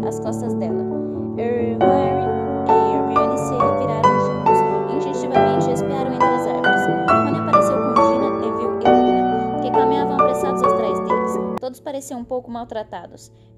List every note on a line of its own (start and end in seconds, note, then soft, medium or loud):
0.00 1.79 D2 medium
0.00 0.25 A2 soft
0.00 0.03 A3 soft
0.00 0.39 A3 medium
0.00 0.91 D4 medium
0.00 0.70 F#4 medium
0.00 1.79 A4 medium
0.00 1.79 F#5 medium
0.00 1.82 A5 medium
0.25 0.61 A2 medium
0.47 0.84 A3 medium
0.70 1.07 F#4 medium
0.91 1.28 D4 medium
1.15 1.51 A2 medium
1.37 1.73 A3 soft
1.59 1.82 A2 medium
1.81 3.57 F#1 medium
1.81 3.58 F#2 medium
1.81 2.67 F#4 medium
1.81 2.67 C#5 medium
1.81 2.68 F#5 medium
2.03 2.39 C#3 medium
2.26 2.62 A3 medium
2.47 2.84 C#4 medium
2.69 3.07 F#4 medium
2.69 3.13 A4 medium
2.69 3.13 F#5 medium
2.69 3.16 A5 medium
2.94 3.30 C#4 medium
3.16 3.53 A3 medium
3.16 3.59 D5 medium
3.16 3.61 D6 loud
3.39 3.62 C#3 soft
3.60 5.32 G2 medium
3.60 4.02 C#5 medium
3.60 4.05 C#6 medium
3.84 4.19 D3 medium
4.04 4.41 G3 medium
4.04 4.46 B4 medium
4.04 4.48 B5 loud
4.27 4.62 B3 medium
4.46 4.83 F#4 medium
4.46 5.31 A4 medium
4.46 5.35 A5 loud
4.71 5.06 G4 medium
4.92 5.27 F#4 medium
5.14 5.36 B3 medium
5.34 7.07 G1 medium
5.34 7.08 G2 medium
5.34 6.19 G4 medium
5.34 6.19 E5 medium
5.34 6.20 G5 loud
5.57 5.92 E3 medium
5.79 6.14 G3 medium
6.00 6.36 B3 medium
6.20 6.58 E4 medium
6.20 6.64 B4 medium
6.20 6.64 G5 medium
6.20 6.66 B5 loud
6.45 6.80 B3 medium
6.64 7.02 G3 medium
6.64 7.08 F#5 medium
6.64 7.10 F#6 loud
6.88 7.11 E3 medium
7.08 8.83 A2 medium
7.08 7.52 E5 medium
7.08 7.51 C#6 medium
7.08 7.54 E6 loud
7.32 7.68 E3 medium
7.53 7.91 G3 medium
7.53 7.96 D5 medium
7.53 7.99 D6 loud
7.76 8.12 A3 medium
7.96 8.34 E4 medium
7.96 8.83 C#5 medium
7.96 8.83 A5 medium
7.96 8.86 C#6 loud
8.20 8.56 G4 medium
8.43 8.79 A4 medium
8.64 8.87 G4 medium
8.85 11.58 B1 medium
8.85 11.58 B2 medium
8.85 9.72 F#4 medium
8.85 9.72 D5 medium
8.85 9.73 F#5 loud
9.08 9.45 F#3 medium
9.32 9.67 A3 medium
9.53 9.89 D4 medium
9.74 10.12 A3 medium
9.74 10.17 A4 medium
9.74 10.17 F#5 medium
9.74 10.20 A5 medium
9.98 10.35 F#3 medium
10.19 10.57 A3 soft
10.19 10.63 D5 medium
10.19 10.65 D6 medium
10.43 10.80 F#3 soft
10.64 11.03 A3 medium
10.64 11.08 C#5 medium
10.64 11.11 C#6 loud
10.89 11.26 F#3 soft
11.10 11.50 A3 soft
11.10 11.56 B4 medium
11.10 11.58 B5 medium
11.34 11.58 F#3 soft